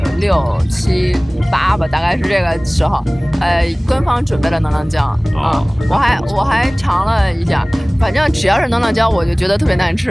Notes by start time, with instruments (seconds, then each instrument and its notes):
0.03 tonewheel organ C3, clean electric guitar F4 A#4 D#5, snare, clap, closed hi-hat
0.18 fingered electric bass D#2, muted clean electric guitar stroke
0.30 tonewheel organ D#3 F3 A#3 D4, clean electric guitar F4 A#4 D#5, kick, closed hi-hat
0.45 fingered electric bass C2, tonewheel organ A#3 D4, muted clean electric guitar stroke
0.57 tonewheel organ C3, muted clean electric guitar stroke, kick, closed hi-hat
0.73 muted clean electric guitar stroke
0.83 fingered electric bass C2, tonewheel organ D#3 F3 A#3 D4, clean electric guitar F4 A#4 F5, kick, closed hi-hat
0.99 tonewheel organ A#3 D4, clean electric guitar F4 A#4 D#5
1.15 fingered electric bass A#1, snare, clap, closed hi-hat
1.28 tonewheel organ D#3 F3 A#3 D4, muted clean electric guitar stroke, closed hi-hat
1.40 fingered electric bass B1, clean electric guitar F4 A#4 F5, open hi-hat
1.55 tonewheel organ C3, muted clean electric guitar stroke
1.67 fingered electric bass C2, tonewheel organ D#3 F3 A#3 D4, muted clean electric guitar stroke, kick, closed hi-hat
1.83 clean electric guitar F4 A#4 D#5
1.94 tonewheel organ C3, muted clean electric guitar stroke, closed hi-hat
2.10 fingered electric bass D#2, tonewheel organ D#3 F3 A#3 D4, muted clean electric guitar stroke, closed hi-hat
2.22 tonewheel organ C3, clean electric guitar F4 A#4 D#5, snare, clap, closed hi-hat
2.37 fingered electric bass F2, muted clean electric guitar stroke
2.50 tonewheel organ D#3 F3 A#3 D4, clean electric guitar F4 A#4 D#5, closed hi-hat
2.65 fingered electric bass D#2, tonewheel organ A#3 D4, muted clean electric guitar stroke
2.78 fingered electric bass C2, tonewheel organ C3, muted clean electric guitar stroke, kick, closed hi-hat
2.94 muted clean electric guitar stroke
3.06 fingered electric bass C3, tonewheel organ D#3 F3 A#3 D4, clean electric guitar F4 A#4 F5, closed hi-hat
3.21 tonewheel organ A#3 D4, clean electric guitar F4 A#4 D#5
3.34 tonewheel organ C3, muted clean electric guitar stroke, muted fingered electric bass stroke, snare, clap, closed hi-hat
3.47 fingered electric bass F2, tonewheel organ D#3 F3 A#3 D4, clean electric guitar F4 A#4 D#5, closed hi-hat
3.61 tonewheel organ A#3 D4, muted clean electric guitar stroke, kick, open hi-hat
3.74 fingered electric bass E1, muted clean electric guitar stroke
3.87 fingered electric bass F1, tonewheel organ D#3 G3 A3 D4, muted clean electric guitar stroke, kick, closed hi-hat
4.02 clean electric guitar D#4 A4 D5
4.14 muted clean electric guitar stroke, closed hi-hat
4.29 fingered electric bass C2, tonewheel organ D#3 G3 A3 D4, muted clean electric guitar stroke, closed hi-hat
4.42 clean electric guitar D#4 A4 D5, snare, clap, closed hi-hat
4.55 muted clean electric guitar stroke
4.60 fingered electric bass A1
4.68 tonewheel organ D#3 G3 A3 D4, clean electric guitar D#4 A4 D5, kick, closed hi-hat
4.84 fingered electric bass G1, tonewheel organ A3 D4, muted clean electric guitar stroke
4.95 muted clean electric guitar stroke, kick, closed hi-hat
5.11 muted clean electric guitar stroke
5.24 fingered electric bass G1, tonewheel organ D#3 G3 A3 D4, clean electric guitar D#4 A4 D#5, kick, closed hi-hat
5.39 tonewheel organ A3 D4, clean electric guitar D#4 A4 D5
5.53 fingered electric bass F1, tonewheel organ A3 D4, snare, clap, closed hi-hat
5.67 muted clean electric guitar stroke, closed hi-hat
5.79 fingered electric bass B1, tonewheel organ A3 D4, clean electric guitar D#4 A4 D#5, open hi-hat
5.94 muted clean electric guitar stroke
6.07 fingered electric bass C2, tonewheel organ D#3 F3 A#3 D4, muted clean electric guitar stroke, kick, closed hi-hat
6.22 clean electric guitar F4 A#4 D#5
6.35 tonewheel organ C3, muted clean electric guitar stroke, closed hi-hat
6.48 fingered electric bass D#2, tonewheel organ D#3 F3 A#3 D4, muted clean electric guitar stroke, closed hi-hat
6.61 tonewheel organ C3, clean electric guitar F4 A#4 D#5, snare, clap, closed hi-hat
6.77 fingered electric bass F2, muted clean electric guitar stroke
6.90 tonewheel organ D#3 F3 A#3 D4, clean electric guitar F4 A#4 D#5, closed hi-hat
7.05 fingered electric bass D#2, tonewheel organ A#3 D4, muted clean electric guitar stroke
7.18 fingered electric bass C2, tonewheel organ C3, muted clean electric guitar stroke, kick, closed hi-hat
7.33 muted clean electric guitar stroke
7.46 fingered electric bass C3, tonewheel organ D#3 F3 A#3 D4, clean electric guitar F4 A#4 F5, closed hi-hat
7.61 tonewheel organ A#3 D4, clean electric guitar F4 A#4 D#5
7.73 tonewheel organ A#3 D4, muted fingered electric bass stroke, snare, clap, closed hi-hat
7.88 fingered electric bass F2, tonewheel organ C3, muted clean electric guitar stroke, closed hi-hat
8.00 tonewheel organ A#3 D4, clean electric guitar F4 A#4 F5, kick, open hi-hat
8.15 fingered electric bass B1, muted clean electric guitar stroke
8.28 fingered electric bass C2, tonewheel organ D#3 F3 A#3 D4, muted clean electric guitar stroke, kick, closed hi-hat
8.43 clean electric guitar F4 A#4 D#5
8.55 tonewheel organ C3, muted clean electric guitar stroke, closed hi-hat
8.69 fingered electric bass F2, tonewheel organ D#3 F3 A#3 D4, muted clean electric guitar stroke
8.82 tonewheel organ C3, clean electric guitar F4 A#4 D#5, snare, clap, closed hi-hat
8.99 fingered electric bass D#2, muted clean electric guitar stroke
9.09 tonewheel organ D#3 F3 A#3 D4, clean electric guitar F4 A#4, kick, closed hi-hat
9.13 clean electric guitar D#5
9.25 fingered electric bass C2, tonewheel organ A#3 D4, muted clean electric guitar stroke
9.37 tonewheel organ C3, muted clean electric guitar stroke, kick, closed hi-hat
9.54 muted clean electric guitar stroke
9.65 fingered electric bass C2, tonewheel organ D#3 F3 A#3 D4, clean electric guitar F4 A#4 F5, kick, closed hi-hat
9.80 tonewheel organ A#3 D4, clean electric guitar F4 A#4 D#5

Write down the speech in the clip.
六七八吧，大概是这个时候。呃，官方准备了能量胶啊、哦我还我还尝了一下，反正只要是能量胶，我就觉得特别难吃。